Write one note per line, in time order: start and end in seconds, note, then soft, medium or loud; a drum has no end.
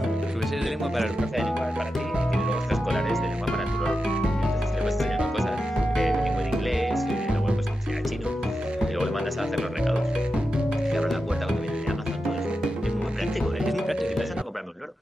0.00 0.55 F#2 medium
0.00 0.35 E3 medium
0.00 0.20 G#3 medium
0.00 0.21 E5 medium
0.00 high bongo medium
0.00 high timbale medium
0.00 long guiro medium
0.04 0.35 E4 medium
0.04 0.36 E5 medium
0.23 high bongo medium
0.23 high conga soft
0.42 0.74 A3 medium
0.42 0.74 A4 medium
0.42 0.74 A5 medium
0.42 high conga medium
0.42 high timbale medium
0.42 low timbale medium
0.42 short guiro medium
0.42 claves medium
0.61 1.15 F2 medium
0.61 low bongo medium
0.61 high timbale medium
0.61 short guiro medium
0.80 0.96 F3 medium
0.80 0.96 F4 medium
0.80 0.97 F5 medium
0.80 low bongo medium
0.80 high conga soft
0.80 high timbale medium
0.80 long guiro medium
0.99 1.31 A3 medium
0.99 1.31 A4 medium
0.99 1.31 A5 medium
0.99 low bongo medium
0.99 high conga soft
0.99 low timbale medium
0.99 claves medium
1.18 2.08 E2 medium
1.18 high conga medium
1.18 low timbale loud
1.18 short guiro medium
1.37 1.74 B3 medium
1.37 1.69 E4 medium
1.37 1.70 E5 medium
1.37 1.74 G#5 loud
1.37 1.70 E6 medium
1.37 low bongo medium
1.37 high conga medium
1.37 low timbale medium
1.37 short guiro medium
1.57 high bongo medium
1.57 high conga soft
1.57 high timbale loud
1.57 long guiro medium
1.57 claves medium
1.76 2.07 B3 medium
1.76 2.07 B4 medium
1.76 2.08 B5 medium
1.76 high bongo soft
1.76 high conga soft
1.76 high timbale medium
1.95 2.31 D#4 medium
1.95 2.31 B5 medium
1.95 high bongo medium
1.95 high conga medium
1.95 low timbale medium
1.95 short guiro medium
2.14 2.67 B1 medium
2.14 2.29 E3 medium
2.14 2.30 E4 medium
2.14 2.30 E5 medium
2.14 high bongo soft
2.14 high conga soft
2.14 short guiro medium
2.33 2.49 G#3 medium
2.33 2.51 E4 medium
2.33 2.49 G#4 medium
2.33 2.49 G#5 medium
2.33 2.54 C#6 medium
2.33 high bongo medium
2.33 high conga soft
2.33 low conga medium
2.33 high timbale medium
2.33 long guiro medium
2.33 claves medium
2.52 2.84 B3 medium
2.52 2.70 D#4 medium
2.52 2.84 B4 medium
2.52 2.84 B5 medium
2.52 2.71 B5 medium
2.52 high bongo soft
2.52 high conga soft
2.52 high timbale medium
2.71 3.61 A#1 medium
2.71 2.89 B3 medium
2.71 2.92 G#5 medium
2.71 high bongo medium
2.71 low bongo medium
2.71 high conga medium
2.71 low timbale medium
2.71 short guiro medium
2.90 3.06 G#3 medium
2.90 3.26 C#4 medium
2.90 3.06 G#4 medium
2.90 3.06 G#5 medium
2.90 3.27 A#5 loud
2.90 high conga medium
2.90 high timbale loud
2.90 short guiro medium
2.90 claves medium
3.09 3.41 F3 medium
3.09 3.41 F4 medium
3.09 3.41 F5 medium
3.09 high bongo medium
3.09 high conga soft
3.09 high timbale medium
3.09 long guiro medium
3.28 high bongo soft
3.28 high conga soft
3.47 3.79 G#3 medium
3.47 3.83 F4 medium
3.47 3.79 G#4 medium
3.47 3.79 G#5 medium
3.47 3.88 C#6 medium
3.47 high bongo medium
3.47 high conga medium
3.47 high timbale medium
3.47 low timbale medium
3.47 short guiro medium
3.47 claves medium
3.66 4.20 A1 medium
3.66 high timbale medium
3.66 short guiro medium
3.86 4.01 E3 medium
3.86 4.02 E4 medium
3.86 3.94 G4 medium
3.86 4.02 E5 medium
3.86 3.96 D#6 loud
3.86 high bongo medium
3.86 high conga soft
3.86 high timbale medium
3.86 long guiro medium
4.05 4.36 G3 medium
4.05 4.22 E4 medium
4.05 4.36 G4 medium
4.05 4.36 G5 medium
4.05 4.25 C#6 loud
4.05 high bongo soft
4.05 high conga soft
4.05 high timbale medium
4.05 claves medium
4.24 5.13 G#1 medium
4.24 4.42 C#4 medium
4.24 4.44 A5 medium
4.24 high bongo medium
4.24 low bongo medium
4.24 high conga medium
4.24 low timbale medium
4.24 short guiro medium
4.42 4.96 F#3 medium
4.42 4.74 D#4 medium
4.42 4.74 D#5 medium
4.42 5.03 D#5 loud
4.42 4.74 D#6 medium
4.42 high bongo soft
4.42 high conga medium
4.42 high timbale medium
4.42 short guiro medium
4.62 high bongo medium
4.62 high conga soft
4.62 high timbale medium
4.62 long guiro medium
4.62 claves medium
4.80 5.12 G#3 medium
4.80 5.12 G#4 medium
4.80 5.12 G#5 medium
4.80 high bongo soft
4.80 high conga soft
4.80 high timbale medium
4.99 5.17 A#3 medium
4.99 5.20 F#5 medium
4.99 high bongo medium
4.99 high conga loud
4.99 low timbale medium
4.99 short guiro medium
5.19 5.72 D#2 medium
5.19 5.35 D#3 medium
5.19 5.37 C#4 medium
5.19 5.35 D#4 medium
5.19 5.35 D#5 medium
5.19 5.40 A#5 medium
5.19 high bongo soft
5.19 high conga soft
5.19 short guiro medium
5.38 5.54 F#3 medium
5.38 5.56 B3 medium
5.38 5.54 F#4 medium
5.38 5.54 F#5 medium
5.38 5.57 G#5 medium
5.38 high bongo medium
5.38 high conga soft
5.38 low conga loud
5.38 high timbale loud
5.38 long guiro medium
5.38 claves medium
5.57 5.88 G#3 medium
5.57 5.93 A#3 medium
5.57 5.88 G#4 medium
5.57 5.96 F#5 medium
5.57 5.88 G#5 medium
5.57 high bongo soft
5.57 high conga soft
5.57 high timbale medium
5.76 6.66 A1 medium
5.76 high bongo medium
5.76 low bongo medium
5.76 high conga medium
5.76 low timbale medium
5.76 short guiro medium
5.95 6.11 E3 medium
5.95 6.31 A3 medium
5.95 6.11 E4 medium
5.95 6.11 E5 medium
5.95 6.36 F#5 loud
5.95 high conga medium
5.95 high timbale medium
5.95 short guiro medium
5.95 claves medium
6.14 6.46 C#3 medium
6.14 6.46 C#4 medium
6.14 6.46 C#5 medium
6.14 high bongo medium
6.14 high conga soft
6.14 high timbale loud
6.14 long guiro medium
6.34 6.69 G3 medium
6.34 6.70 E5 medium
6.34 high bongo soft
6.34 high conga soft
6.52 6.84 E3 medium
6.52 6.84 E4 medium
6.52 6.84 E5 medium
6.52 high bongo medium
6.52 high conga medium
6.52 low timbale loud
6.52 short guiro medium
6.52 claves medium
6.71 7.25 D#2 medium
6.71 6.83 A3 medium
6.71 6.84 F#5 medium
6.71 short guiro medium
6.83 6.90 A3 soft
6.83 6.92 F#5 medium
6.90 7.07 C#3 medium
6.90 7.44 A#3 medium
6.90 7.07 C#4 medium
6.90 7.07 C#5 medium
6.90 7.45 G5 medium
6.90 high bongo medium
6.90 high conga soft
6.90 low timbale medium
6.90 long guiro medium
7.09 7.41 G3 medium
7.09 7.41 G4 medium
7.09 7.42 G5 medium
7.09 high bongo soft
7.09 high conga medium
7.09 low timbale medium
7.09 claves medium
7.29 8.18 G#1 medium
7.29 high bongo medium
7.29 low bongo medium
7.29 low timbale medium
7.29 short guiro medium
7.48 7.64 B3 medium
7.48 7.64 B4 medium
7.48 7.64 B5 medium
7.48 high bongo soft
7.48 low conga medium
7.48 low timbale medium
7.48 short guiro medium
7.67 high bongo medium
7.67 high conga soft
7.67 high timbale medium
7.67 long guiro medium
7.67 claves medium
7.86 8.17 D#3 medium
7.86 8.18 D#4 medium
7.86 8.18 F#4 medium
7.86 high bongo soft
7.86 high conga soft
7.86 high timbale medium
8.05 high bongo medium
8.05 high conga medium
8.05 low timbale medium
8.05 short guiro medium
8.24 8.78 D#2 medium
8.24 8.40 B2 medium
8.24 8.40 B3 medium
8.24 8.40 B4 medium
8.24 high bongo soft
8.24 high conga soft
8.24 short guiro medium
8.43 8.59 D#3 medium
8.43 8.60 D#4 medium
8.43 8.60 F#4 medium
8.43 8.63 D#5 medium
8.43 high bongo medium
8.43 high conga soft
8.43 low conga medium
8.43 high timbale medium
8.43 long guiro medium
8.43 claves medium
8.62 8.94 D#3 medium
8.62 8.94 D#4 medium
8.62 8.95 F#4 medium
8.62 8.81 C#5 medium
8.62 high bongo soft
8.62 high conga soft
8.62 high timbale medium
8.81 9.71 E2 medium
8.81 9.01 A#4 medium
8.81 high bongo medium
8.81 low bongo medium
8.81 high conga medium
8.81 low timbale medium
8.81 short guiro medium
9.00 9.16 B2 medium
9.00 9.16 B3 medium
9.00 9.19 G4 medium
9.00 9.17 B4 medium
9.00 high conga medium
9.00 high timbale medium
9.00 short guiro medium
9.00 claves medium
9.19 9.35 B2 medium
9.19 9.36 B3 medium
9.19 9.39 G#4 medium
9.19 9.36 B4 medium
9.19 high bongo medium
9.19 high conga soft
9.19 high timbale medium
9.19 long guiro medium
9.38 9.70 D3 medium
9.38 9.70 D4 medium
9.38 9.71 E4 medium
9.38 9.57 A#4 medium
9.38 high bongo soft
9.38 high conga soft
9.58 9.76 B4 medium
9.58 high bongo medium
9.58 high conga medium
9.58 high timbale medium
9.58 low timbale medium
9.58 short guiro medium
9.58 claves medium
9.77 10.30 B1 medium
9.77 10.09 D3 medium
9.77 10.09 D4 medium
9.77 10.09 E4 medium
9.77 9.96 C#5 medium
9.77 high timbale medium
9.77 short guiro medium
9.96 10.08 D5 medium
9.96 high bongo medium
9.96 high conga soft
9.96 high timbale medium
9.96 long guiro medium
10.15 10.31 B2 medium
10.15 10.31 B3 medium
10.15 10.31 B4 medium
10.15 high bongo soft
10.15 high conga soft
10.15 high timbale medium
10.15 claves medium
10.34 11.24 A1 medium
10.34 10.50 D3 medium
10.34 10.50 D4 medium
10.34 10.50 E4 medium
10.34 high bongo medium
10.34 low bongo medium
10.34 high conga medium
10.34 low timbale medium
10.34 short guiro medium
10.53 10.85 C#3 medium
10.53 10.85 C#4 medium
10.53 10.85 C#5 medium
10.53 10.73 D5 medium
10.53 high bongo soft
10.53 high conga medium
10.53 high timbale medium
10.53 short guiro medium
10.72 11.09 C#5 medium
10.72 high bongo medium
10.72 high conga soft
10.72 high timbale loud
10.72 long guiro medium
10.72 claves medium
10.91 11.23 E3 medium
10.91 11.23 E4 medium
10.91 11.23 G#4 medium
10.91 high bongo soft
10.91 high conga soft
10.91 high timbale medium
11.10 high bongo medium
11.10 high conga medium
11.10 low timbale medium
11.10 short guiro medium
11.29 11.83 E2 medium
11.29 11.46 C#3 medium
11.29 11.46 C#4 medium
11.29 11.46 C#5 medium
11.29 high bongo soft
11.29 high conga soft
11.29 short guiro medium
11.48 11.64 E3 medium
11.48 11.65 E4 medium
11.48 11.65 G#4 medium
11.48 high bongo medium
11.48 high conga soft
11.48 low conga medium
11.48 high timbale medium
11.48 long guiro medium
11.48 claves medium
11.68 11.99 E3 medium
11.68 11.99 E4 medium
11.68 12.00 G#4 medium
11.68 high bongo soft
11.68 high conga soft
11.68 high timbale medium
11.87 12.77 F2 medium
11.87 high bongo medium
11.87 low bongo medium
11.87 high conga medium
11.87 low timbale medium
11.87 short guiro medium
12.06 12.22 F3 medium
12.06 12.22 F4 medium
12.06 12.22 F5 medium
12.06 high conga medium
12.06 high timbale medium
12.06 short guiro medium
12.06 claves medium
12.25 12.41 F3 medium
12.25 12.41 F4 medium
12.25 12.42 F5 medium
12.25 high bongo medium
12.25 high conga soft
12.25 high timbale medium
12.25 long guiro medium
12.38 high timbale medium
12.45 12.76 G#3 medium
12.45 12.76 G#4 medium
12.45 12.76 B4 medium
12.45 high bongo soft
12.45 high conga soft
12.51 high timbale medium
12.63 high bongo medium
12.63 high conga loud
12.63 high timbale medium
12.63 short guiro medium
12.63 claves medium
12.76 low timbale medium
12.82 13.36 A#1 medium
12.82 13.14 G#3 medium
12.82 13.15 G#4 medium
12.82 13.15 A#4 medium
12.82 short guiro medium
13.02 high bongo medium
13.02 high conga soft
13.02 low timbale medium
13.02 long guiro medium
13.21 13.37 F3 medium
13.21 13.37 F4 medium
13.21 13.37 F5 medium
13.21 high bongo soft
13.21 high conga soft
13.21 claves medium
13.28 low timbale loud
13.40 14.30 D#2 medium
13.40 13.56 G#3 medium
13.40 13.56 G#4 medium
13.40 13.56 A#4 medium
13.40 high bongo medium
13.40 low bongo medium
13.40 high conga medium
13.40 short guiro medium
13.53 low timbale medium
13.59 13.91 F#3 medium
13.59 13.91 F#4 medium
13.59 13.79 D5 loud
13.59 13.91 F#5 medium
13.59 high bongo soft
13.59 high conga medium
13.59 short guiro medium
13.66 low timbale loud
13.78 14.16 C#5 medium
13.78 high bongo medium
13.78 high conga soft
13.78 high timbale loud
13.78 long guiro medium
13.78 claves medium
13.98 14.29 A#3 medium
13.98 14.30 A#4 medium
13.98 14.30 C#5 medium
13.98 high bongo soft
13.98 high conga soft
13.98 high timbale medium
14.17 high bongo medium
14.17 high conga medium
14.17 low timbale medium
14.17 short guiro medium
14.36 14.42 A#1 medium
14.36 14.42 F#3 medium
14.36 14.42 F#4 medium
14.36 14.42 F#5 medium
14.36 high bongo soft
14.36 high conga soft
14.36 short guiro medium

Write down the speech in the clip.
Profesores de lengua para loros. profe de lengua para ti y tiene luego extraescolares de lengua para tu loro. Mm. Y entonces le vas enseñando cosas eh, bilingüe de inglés, eh, luego le puedes enseñar chino y luego le mandas a hacer los recados. Mm. Que abra la puerta cuando viene el de Amazon, todo eso. Es muy, muy práctico, ¿eh? Es muy práctico. Estoy pensando en comprarme un loro.